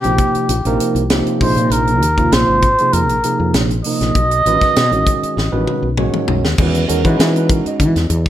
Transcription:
Already playing: G4
0.04 A#1 C3 F3 A#3 D#4 G4, closed hi-hat
0.18 kick, closed hi-hat
0.35 muted fretless electric bass stroke, closed hi-hat
0.49 A#1, closed hi-hat
0.65 A#1 C3 F3 A#3 D#4 A#4, closed hi-hat
0.80 closed hi-hat
0.95 C2, closed hi-hat
1.10 C3 F3 A#3 D#4 G4, snare, closed hi-hat
1.26 muted fretless electric bass stroke, closed hi-hat
1.40 A#1 C3 F3 A#3 D#4 G#4 C5, kick, open hi-hat
1.56 A#2, closed hi-hat
1.70 A#1 A#4, closed hi-hat
1.87 closed hi-hat
2.01 D#2, closed hi-hat
2.18 C3 F3 A#3 D#4 F4, kick, closed hi-hat
2.32 A#1 C5, snare, closed hi-hat
2.48 G#1
2.62 kick, closed hi-hat
2.78 C3 F3 A#3 D#4 G#4, closed hi-hat
2.93 F2 A#4, closed hi-hat
3.09 A#1, closed hi-hat
3.24 C3 F3 A#3 D#4 G#4, closed hi-hat
3.40 F2
3.54 A#1, snare, closed hi-hat
3.70 closed hi-hat
3.84 C3 F3 A#3 D#4 A#4 D#5, open hi-hat
4.01 A#1, snare, closed hi-hat
4.15 B1, kick, closed hi-hat
4.31 closed hi-hat
4.46 A1 D#3 G#3 C#4 F#4 B4, closed hi-hat
4.61 kick, snare, closed hi-hat
4.76 B2, snare, closed hi-hat
4.91 A1 D#3 G#3 C#4 F#4 G#4, closed hi-hat
5.07 kick, closed hi-hat
5.23 muted fretless electric bass stroke, closed hi-hat
5.37 A1, snare
5.52 A1 D#3 G#3 C#4 F#4 B4
5.67 mid tom
5.83 B1
5.97 D#3 G#3 C#4 F#4 C#5, mid tom
6.14 muted fretless electric bass stroke, mid tom
6.28 B1, floor tom
6.44 D#2, snare
6.58 E2 D#3 G#3 C#4 F#4 B4, kick, crash
6.74 closed hi-hat
6.88 E2 D#3 G#3 C#4 F#4 A#4, closed hi-hat
7.04 E3 G#3 C#4 D#4 F#4 B4, kick, closed hi-hat
7.19 E3, snare, closed hi-hat
7.36 B4, closed hi-hat
7.49 A#4, kick, closed hi-hat
7.65 D#5, muted fretless electric bass stroke, closed hi-hat
7.80 E3, kick, closed hi-hat
7.96 E2, snare, closed hi-hat
8.10 E2, closed hi-hat
8.26 kick

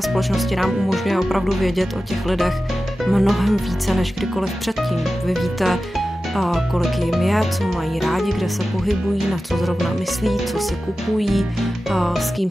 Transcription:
0.03 B1 B2 F#3 A#3 D#4 F#4 D#5, ride
0.33 B2 F#3 A#3 D#4 F#4 C#5, snare, hi-hat pedal, ride
0.62 F#2 B2 F#3 A#3 D#4 F#4 B4, ride
0.92 B2 F#3 A#3 D#4 F#4 A#4, snare, hi-hat pedal, ride
1.10 F#4, ride
1.21 F#1 F#3 A#3 C#4 G#4, ride
1.51 F#3 A#3 C#4 G#4, snare, hi-hat pedal, ride
1.69 ride
1.80 G#1 F#3 A#3 C#4 G#4, ride
2.09 F#1 F#3 A#3 C#4 G#4, snare, hi-hat pedal, ride
2.28 ride
2.39 E1 E3 B3 D#4 G#4 D#5, ride
2.69 E3 B3 D#4 G#4 C#5, snare, hi-hat pedal, ride
2.87 C#5, ride
2.98 B1 E3 B3 D#4 G#4 B4
3.28 E3 B3 D#4 G#4, snare, hi-hat pedal, ride
3.47 A#4, ride
3.58 F#1 C#3 F#3 A#3 C#4 F#4, ride
3.87 C#3 F#3 A#3 C#4 F#4, snare, hi-hat pedal, ride
4.06 ride
4.16 C#2 C#3 F#3 A#3 C#4 F#4, ride
4.46 C#3 F#3 A#3 C#4 F#4, snare, hi-hat pedal, ride
4.65 ride
4.76 B1 B2 F#3 B3 D#4 F#4 D#5, ride
4.86 snare
4.96 snare
5.06 B2 F#3 B3 D#4 F#4 C#5, snare, hi-hat pedal, ride
5.35 F#1 B2 F#3 B3 D#4 F#4 B4, ride
5.65 B2 F#3 B3 D#4 F#4 A#4, snare, hi-hat pedal, ride
5.83 G#4, ride
5.94 E2 E3 B3 D#4 G#4 G#5, ride
6.23 E3 B3 D#4 G#4 F#5, snare, hi-hat pedal, ride
6.42 ride
6.53 B1 E3 B3 D#4 G#4 E5, ride
6.83 E3 B3 D#4 G#4 D#5, snare, hi-hat pedal, ride
7.01 B4, ride
7.13 F#2 C#3 E3 A#3 C#4 F#4 D#5, ride
7.41 C#3 E3 A#3 C#4 F#4 C#5, snare, hi-hat pedal, ride
7.61 A#4, ride
7.72 C#2 C#3 E3 A#3 C#4 F#4, ride
8.00 C#3 E3 A#3 C#4 F#4, snare, hi-hat pedal, ride
8.18 G#4, ride
8.31 G#2 D#3 F#3 B3 D#4 G#4, ride
8.60 D#3 F#3 B3 D#4 G#4, snare, hi-hat pedal, ride
8.79 kick, ride
8.90 D#2 D#3 F#3 B3 D#4 G#4, ride
9.20 D#3 F#3 B3 D#4 G#4, snare, hi-hat pedal, ride
9.38 ride
9.49 F#2 B2 F#3 B3 C#4 F#4 B4, ride
9.80 B2 F#3 B3 C#4 F#4 C#5, snare, hi-hat pedal, ride
9.98 ride
10.08 B1 B2 F#3 B3 C#4 F#4 C#5, ride
10.26 B4
10.38 C#2 B2 F#3 B3 C#4 F#4, snare, hi-hat pedal, ride
10.55 G#4, ride
10.68 D#2 D#3 G3 A#3 D#4 G4 A#4, ride
10.97 D#3 G3 A#3 D#4 G4, snare, hi-hat pedal, ride
11.27 A#1 D#3 G3 A#3 D#4 G4, ride
11.56 D#3 G3 A#3 D#4 G4, snare, hi-hat pedal, ride
11.75 ride
11.86 G#1 D#3 F#3 B3 D#4 G#4 C#5, ride
12.16 B1 D#3 F#3 B3 D#4 G#4 D#5, snare, hi-hat pedal, ride

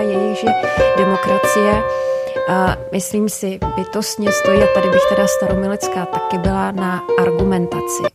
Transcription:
Already playing: D3 F#4 C5 D5
0.14 F#4
0.47 F#5
0.63 D5
0.77 D3 C5, kick
0.97 C5
1.13 D5
1.28 C5
1.43 D5
1.72 D3 D5, kick
2.36 C5
2.67 D3, kick
3.62 D3 A4, kick
4.26 D5
4.44 C#5
4.56 D3, kick
4.61 C5
4.75 D5
4.92 D5
5.50 D3, kick
5.82 F#4
6.13 A4
6.44 G2, kick
6.77 F4
7.09 A#4
7.39 G2, kick
7.71 F4
8.04 D5

